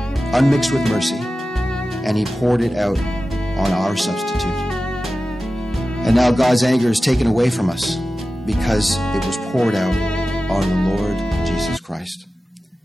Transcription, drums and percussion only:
0.16 kick, snare
0.51 snare
0.85 snare
1.20 snare
1.38 snare
1.55 kick, snare
1.90 snare
2.25 snare
2.61 snare
2.95 kick, snare
3.30 snare
3.65 snare
4.00 snare
4.34 kick, snare
4.70 snare
5.04 snare
5.40 snare
5.74 kick, snare
6.09 snare
6.43 snare
6.79 snare
7.13 kick, snare
7.48 snare
7.82 snare
8.17 snare
8.52 kick, snare
8.87 snare
9.22 snare
9.57 snare
9.74 snare
9.92 kick, snare
10.27 snare
10.61 snare
10.97 snare
11.31 kick, snare
11.66 snare

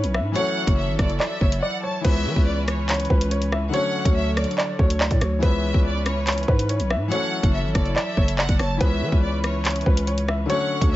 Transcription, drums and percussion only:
0.04 closed hi-hat
0.14 cross-stick
0.36 closed hi-hat
0.67 kick, closed hi-hat
0.99 kick, cross-stick, closed hi-hat
1.10 closed hi-hat
1.20 clap
1.41 kick
1.52 closed hi-hat
2.05 kick, closed hi-hat, crash
2.36 kick
2.68 cross-stick, closed hi-hat
2.89 clap, closed hi-hat
2.94 closed hi-hat
3.00 closed hi-hat
3.05 closed hi-hat
3.10 kick
3.21 closed hi-hat
3.31 closed hi-hat
3.42 closed hi-hat
3.52 cross-stick
3.74 closed hi-hat
4.05 kick, closed hi-hat
4.37 cross-stick, closed hi-hat
4.44 closed hi-hat
4.51 closed hi-hat
4.58 clap
4.79 kick
4.90 closed hi-hat
5.00 clap
5.11 kick, closed hi-hat
5.21 cross-stick, closed hi-hat
5.43 kick, closed hi-hat
5.74 kick
6.06 cross-stick, closed hi-hat
6.27 clap, closed hi-hat
6.32 closed hi-hat
6.38 closed hi-hat
6.43 closed hi-hat
6.48 kick
6.59 closed hi-hat
6.69 closed hi-hat
6.80 closed hi-hat
6.90 cross-stick
7.12 closed hi-hat
7.43 kick, closed hi-hat
7.75 kick, cross-stick, closed hi-hat
7.86 closed hi-hat
7.96 clap
8.17 kick
8.28 closed hi-hat
8.38 clap
8.49 kick, closed hi-hat
8.59 cross-stick, open hi-hat
8.81 kick, closed hi-hat
9.12 kick
9.44 cross-stick, closed hi-hat
9.65 clap, closed hi-hat
9.70 closed hi-hat
9.76 closed hi-hat
9.81 closed hi-hat
9.86 kick
9.97 closed hi-hat
10.07 closed hi-hat
10.18 closed hi-hat
10.28 cross-stick
10.50 closed hi-hat
10.81 kick, closed hi-hat

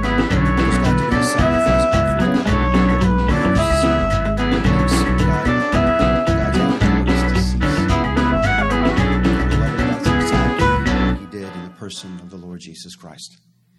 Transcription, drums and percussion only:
0.03 snare, closed hi-hat, shekere
0.18 snare, closed hi-hat
0.31 kick, closed hi-hat, claves, shekere
0.45 closed hi-hat
0.57 snare, closed hi-hat, shekere
0.72 snare, closed hi-hat, claves
0.84 closed hi-hat, shekere
1.00 snare, closed hi-hat
1.11 kick, closed hi-hat, claves, shekere
1.27 snare, closed hi-hat
1.38 kick, closed hi-hat, shekere
1.53 kick, closed hi-hat, claves
1.66 snare, closed hi-hat, shekere
1.81 snare
1.93 closed hi-hat, claves, shekere
2.08 kick
2.20 closed hi-hat, shekere
2.34 snare, closed hi-hat
2.47 kick, closed hi-hat, claves, shekere
2.74 snare, closed hi-hat, shekere
2.89 closed hi-hat, claves
3.01 closed hi-hat, shekere
3.17 snare
3.28 kick, open hi-hat, claves, shekere
3.43 closed hi-hat
3.55 kick, closed hi-hat, shekere
3.70 kick, closed hi-hat, claves
3.83 snare, closed hi-hat, shekere
3.98 snare
4.10 closed hi-hat, claves, shekere
4.25 closed hi-hat
4.37 closed hi-hat, shekere
4.51 snare, closed hi-hat
4.64 kick, closed hi-hat, claves, shekere
4.79 closed hi-hat
4.91 snare, closed hi-hat, shekere
5.06 closed hi-hat, claves
5.18 closed hi-hat, shekere
5.33 closed hi-hat
5.45 kick, closed hi-hat, claves, shekere
5.60 snare, closed hi-hat
5.72 kick, closed hi-hat, shekere
5.87 kick, closed hi-hat, claves
5.99 snare, closed hi-hat, shekere
6.14 snare
6.27 closed hi-hat, claves, shekere
6.42 kick
6.54 snare, closed hi-hat, shekere
6.69 snare, closed hi-hat
6.81 kick, closed hi-hat, claves, shekere
7.09 snare, closed hi-hat, shekere
7.23 closed hi-hat, claves
7.35 closed hi-hat, shekere
7.62 kick, open hi-hat, claves, shekere
7.77 closed hi-hat
7.89 kick, closed hi-hat, shekere
8.04 kick, closed hi-hat, claves
8.17 snare, closed hi-hat, shekere
8.43 snare, closed hi-hat, claves, shekere
8.58 closed hi-hat
8.70 closed hi-hat, shekere
8.85 snare, closed hi-hat
8.97 kick, closed hi-hat, claves, shekere
9.12 closed hi-hat
9.24 snare, closed hi-hat, shekere
9.39 closed hi-hat, claves
9.51 closed hi-hat, shekere
9.66 snare, closed hi-hat
9.78 kick, closed hi-hat, claves, shekere
9.93 closed hi-hat
10.05 kick, closed hi-hat, shekere
10.20 kick, closed hi-hat, claves
10.33 snare, closed hi-hat, shekere
10.47 snare
10.59 closed hi-hat, claves, shekere
10.74 kick
10.86 kick, crash, claves, shekere

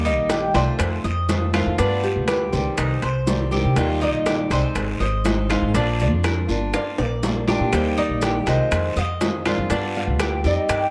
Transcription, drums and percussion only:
0.05 high conga, maracas
0.29 high bongo, high conga, high timbale, short guiro, maracas
0.54 high bongo, high conga, high timbale, short guiro, maracas
0.79 high bongo, high conga, high timbale, long guiro, claves, maracas
1.04 high bongo, high conga, maracas
1.29 high bongo, low bongo, high conga, high timbale, low timbale, short guiro, maracas
1.53 high bongo, high conga, high timbale, short guiro, claves, maracas
1.78 high bongo, high conga, high timbale, long guiro, maracas
2.03 maracas
2.28 high bongo, high conga, high timbale, short guiro, claves, maracas
2.53 high bongo, high conga, short guiro, maracas
2.78 high bongo, high conga, high timbale, long guiro, claves, maracas
3.02 high bongo, high conga, high timbale, maracas
3.27 high bongo, low bongo, high conga, low timbale, short guiro, maracas
3.52 high bongo, high conga, short guiro, maracas
3.76 high bongo, high conga, high timbale, long guiro, claves, maracas
4.01 maracas
4.26 high bongo, high conga, high timbale, short guiro, maracas
4.51 high bongo, high conga, high timbale, short guiro, maracas
4.75 high bongo, high conga, high timbale, long guiro, claves, maracas
5.00 high bongo, high conga, maracas
5.25 high bongo, low bongo, high conga, high timbale, low timbale, short guiro, maracas
5.49 high bongo, high conga, high timbale, short guiro, claves, maracas
5.74 high bongo, high timbale, long guiro, maracas
5.99 high conga, maracas
6.24 high bongo, high conga, high timbale, short guiro, claves, maracas
6.49 high bongo, high conga, short guiro, maracas
6.74 high bongo, high conga, high timbale, long guiro, claves, maracas
6.98 high bongo, high conga, high timbale, maracas
7.23 high bongo, high conga, low timbale, short guiro, maracas
7.48 low bongo, high conga, low timbale, short guiro, maracas
7.73 high bongo, high conga, high timbale, long guiro, claves, maracas
7.97 maracas
8.21 high bongo, high conga, high timbale, short guiro, maracas
8.46 high bongo, high conga, high timbale, short guiro, maracas
8.71 high bongo, high conga, high timbale, long guiro, claves, maracas
8.96 high bongo, high conga, maracas
9.21 high bongo, low bongo, high conga, high timbale, low timbale, short guiro, maracas
9.46 high bongo, high conga, high timbale, short guiro, claves, maracas
9.70 high bongo, high conga, high timbale, long guiro, maracas
9.95 high conga, maracas
10.19 high bongo, high conga, high timbale, short guiro, claves, maracas
10.44 high bongo, high conga, short guiro, maracas
10.69 high bongo, high conga, high timbale, long guiro, claves, maracas

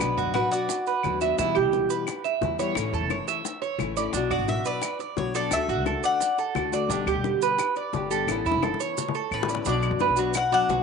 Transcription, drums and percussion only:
0.00 high bongo, claves, maracas
0.18 maracas
0.35 high bongo, claves, maracas
0.52 high bongo, maracas
0.69 high bongo, maracas
0.86 high bongo, maracas
1.03 high bongo, low bongo, claves, maracas
1.21 high bongo, maracas
1.39 high bongo, maracas
1.55 claves, maracas
1.73 high bongo, maracas
1.90 high bongo, maracas
2.07 high bongo, claves, maracas
2.25 high bongo, maracas
2.42 high bongo, low bongo, maracas
2.58 high bongo, maracas
2.75 high bongo, claves, maracas
2.94 maracas
3.10 high bongo, claves, maracas
3.27 high bongo, maracas
3.45 high bongo, maracas
3.62 high bongo, maracas
3.79 high bongo, low bongo, claves, maracas
3.96 high bongo, maracas
4.13 high bongo, maracas
4.31 claves, maracas
4.48 high bongo, maracas
4.65 high bongo, maracas
4.82 high bongo, claves, maracas
4.99 high bongo, maracas
5.17 high bongo, low bongo, maracas
5.34 high bongo, maracas
5.51 high bongo, claves, maracas
5.69 maracas
5.86 high bongo, claves, maracas
6.03 high bongo, maracas
6.21 high bongo, maracas
6.38 high bongo, maracas
6.55 high bongo, low bongo, claves, maracas
6.73 high bongo, maracas
6.90 high bongo, maracas
7.07 claves, maracas
7.24 high bongo, maracas
7.42 high bongo, maracas
7.59 high bongo, claves, maracas
7.76 high bongo, maracas
7.93 high bongo, low bongo, maracas
8.11 high bongo, maracas
8.28 high bongo, claves, maracas
8.46 maracas
8.51 high bongo
8.62 high bongo, claves, maracas
8.74 high bongo
8.80 maracas
8.98 low bongo, maracas
9.08 low bongo
9.14 maracas
9.32 claves, maracas
9.43 low bongo
9.49 maracas
9.55 low bongo
9.65 high bongo, maracas
9.82 claves, maracas
9.99 high bongo, maracas
10.16 maracas
10.34 high bongo, claves, maracas
10.52 maracas
10.69 high bongo, low bongo, maracas

